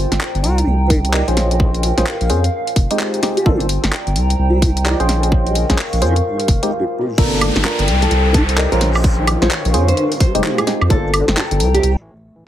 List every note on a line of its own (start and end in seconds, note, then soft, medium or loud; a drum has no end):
0.00 1.83 G5 medium
0.07 0.18 G1 loud
0.07 0.83 A#5 medium
0.12 snare medium
0.12 closed hi-hat medium
0.21 clap loud
0.35 0.45 G1 loud
0.35 closed hi-hat soft
0.44 0.63 C2 medium
0.44 open hi-hat loud
0.58 closed hi-hat medium
0.67 1.22 C2 medium
0.86 1.83 D#5 medium
0.86 kick loud
0.86 open hi-hat loud
1.05 closed hi-hat medium
1.13 1.26 D#4 medium
1.13 1.26 G4 medium
1.13 1.26 A#4 medium
1.13 1.26 D5 medium
1.13 clap loud
1.28 1.92 A#1 medium
1.28 1.94 C#4 medium
1.28 1.94 F4 medium
1.28 1.94 G#4 medium
1.28 1.94 C5 medium
1.28 closed hi-hat medium
1.36 2.92 A#4 medium
1.36 snare medium
1.36 open hi-hat loud
1.51 closed hi-hat medium
1.60 kick loud
1.74 2.92 F5 medium
1.74 closed hi-hat soft
1.83 open hi-hat loud
1.98 2.04 A#1 medium
1.98 2.07 C#4 medium
1.98 2.07 F4 medium
1.98 2.07 G#4 medium
1.98 2.07 C5 loud
1.98 snare medium
1.98 closed hi-hat medium
2.06 clap loud
2.21 2.31 A#1 loud
2.21 open hi-hat medium
2.30 2.49 F2 medium
2.30 2.44 C#4 loud
2.30 2.44 F4 medium
2.30 2.44 G#4 medium
2.30 2.44 C5 loud
2.30 open hi-hat loud
2.44 closed hi-hat medium
2.53 3.75 F4 medium
2.67 open hi-hat medium
2.76 2.87 F1 medium
2.76 kick medium
2.76 open hi-hat loud
2.85 3.75 C5 medium
2.91 3.21 G#3 medium
2.91 3.21 C4 medium
2.91 3.21 D#4 medium
2.91 3.21 G4 loud
2.91 closed hi-hat medium
2.96 3.46 G#5 medium
2.96 clap loud
3.14 closed hi-hat medium
3.23 3.37 G#3 medium
3.23 3.37 C4 medium
3.23 3.37 D#4 medium
3.23 3.37 G4 medium
3.23 snare medium
3.23 open hi-hat loud
3.37 closed hi-hat medium
3.46 3.78 G1 loud
3.46 3.66 A#3 medium
3.46 3.66 D4 medium
3.46 3.66 F4 medium
3.46 3.66 A4 medium
3.46 5.55 G5 medium
3.46 kick loud
3.60 closed hi-hat soft
3.69 open hi-hat loud
3.79 4.55 A#5 medium
3.83 3.90 G1 medium
3.83 snare medium
3.83 closed hi-hat medium
3.92 clap loud
4.07 4.17 G1 loud
4.07 closed hi-hat soft
4.16 4.35 C2 medium
4.16 5.55 C5 medium
4.16 open hi-hat loud
4.30 closed hi-hat medium
4.39 4.94 C2 loud
4.58 5.55 D#5 medium
4.58 kick medium
4.58 open hi-hat loud
4.77 closed hi-hat medium
4.85 4.98 D#4 medium
4.85 4.98 G4 medium
4.85 4.98 A#4 medium
4.85 4.98 D5 medium
4.85 clap loud
5.00 5.64 A#1 medium
5.00 5.66 C#4 medium
5.00 5.66 F4 medium
5.00 5.66 G#4 medium
5.00 5.66 C5 medium
5.00 closed hi-hat medium
5.09 6.64 A#4 medium
5.09 snare medium
5.09 open hi-hat loud
5.23 closed hi-hat medium
5.32 kick loud
5.47 6.64 F5 medium
5.47 closed hi-hat soft
5.55 open hi-hat loud
5.62 6.25 C#6 medium
5.70 5.76 A#1 loud
5.70 5.79 C#4 medium
5.70 5.79 F4 medium
5.70 5.79 G#4 medium
5.70 5.79 C5 medium
5.70 kick medium
5.70 snare medium
5.70 closed hi-hat medium
5.78 clap loud
5.93 6.03 A#1 loud
5.93 open hi-hat medium
6.02 6.21 F2 medium
6.02 6.16 C#4 medium
6.02 6.16 F4 medium
6.02 6.16 G#4 medium
6.02 6.16 C5 loud
6.02 open hi-hat loud
6.16 closed hi-hat medium
6.25 6.71 F4 medium
6.40 open hi-hat medium
6.48 6.59 F1 medium
6.48 kick loud
6.48 open hi-hat loud
6.63 6.72 G#3 loud
6.63 6.72 C4 medium
6.63 6.72 D#4 medium
6.63 6.72 G4 loud
6.63 closed hi-hat medium
7.18 7.50 G1 loud
7.18 7.88 A#3 loud
7.18 7.88 D4 medium
7.18 7.88 F4 medium
7.18 7.88 A4 loud
7.18 7.41 A#4 medium
7.18 9.27 G5 medium
7.18 kick loud
7.18 closed hi-hat medium
7.18 crash loud
7.18 downlifter medium
7.41 7.88 D5 medium
7.41 open hi-hat loud
7.41 high woodblock medium
7.56 7.62 G1 medium
7.56 snare medium
7.56 closed hi-hat soft
7.65 7.83 A#4 loud
7.65 clap loud
7.79 7.89 G1 loud
7.79 closed hi-hat medium
7.88 8.07 C2 medium
7.88 9.27 C5 medium
7.88 open hi-hat loud
8.02 8.18 A4 medium
8.02 closed hi-hat medium
8.11 8.66 C2 medium
8.11 closed hi-hat medium
8.31 8.53 A4 medium
8.31 9.27 D#5 medium
8.31 kick loud
8.31 open hi-hat loud
8.49 closed hi-hat medium
8.58 8.70 D#4 medium
8.58 8.70 G4 medium
8.58 8.70 A#4 medium
8.58 8.70 D5 medium
8.58 clap loud
8.72 9.36 A#1 medium
8.72 9.38 C#4 medium
8.72 9.38 F4 medium
8.72 9.38 G#4 medium
8.72 8.88 A#4 loud
8.72 9.38 C5 medium
8.72 closed hi-hat medium
8.81 10.36 A#4 medium
8.81 snare medium
8.81 open hi-hat loud
8.95 high woodblock medium
9.04 kick loud
9.04 closed hi-hat medium
9.24 10.37 F5 medium
9.24 open hi-hat loud
9.24 high woodblock medium
9.35 9.97 C#6 medium
9.42 9.48 A#1 loud
9.42 9.51 C#4 medium
9.42 9.51 F4 medium
9.42 9.51 G#4 medium
9.42 9.51 C5 medium
9.42 9.65 C#5 medium
9.42 snare medium
9.42 closed hi-hat soft
9.51 clap loud
9.65 9.75 A#1 loud
9.65 open hi-hat medium
9.74 9.93 F2 medium
9.74 9.89 C#4 loud
9.74 9.89 F4 medium
9.74 9.89 G#4 medium
9.74 9.89 C5 loud
9.74 open hi-hat loud
9.88 10.04 C5 loud
9.88 closed hi-hat medium
9.97 11.19 F4 medium
9.97 closed hi-hat medium
10.12 open hi-hat medium
10.20 10.39 C5 medium
10.20 kick loud
10.20 open hi-hat loud
10.35 10.42 F1 medium
10.35 10.65 G#3 loud
10.35 10.65 C4 medium
10.35 10.65 D#4 medium
10.35 10.65 G4 loud
10.35 11.19 C5 medium
10.35 closed hi-hat medium
10.44 clap loud
10.58 10.74 G#4 loud
10.58 closed hi-hat medium
10.58 high woodblock medium
10.67 10.82 G#3 medium
10.67 10.82 C4 medium
10.67 10.82 D#4 medium
10.67 10.82 G4 loud
10.67 snare medium
10.67 open hi-hat loud
10.81 10.88 F2 medium
10.81 high woodblock medium
10.90 11.22 G1 loud
10.90 11.10 A#3 medium
10.90 11.10 D4 medium
10.90 11.10 F4 medium
10.90 11.13 A4 loud
10.90 11.10 A4 loud
10.90 11.97 G5 medium
10.90 kick loud
10.90 closed hi-hat medium
11.14 open hi-hat loud
11.14 high woodblock medium
11.24 11.35 G1 medium
11.24 11.97 A#5 medium
11.24 snare medium
11.24 closed hi-hat soft
11.37 11.55 A4 loud
11.37 clap loud
11.51 11.61 G1 loud
11.51 closed hi-hat medium
11.60 11.79 C2 medium
11.60 11.97 C5 medium
11.60 open hi-hat loud
11.74 11.90 G4 medium
11.74 closed hi-hat medium
11.83 11.97 C2 medium
11.83 closed hi-hat medium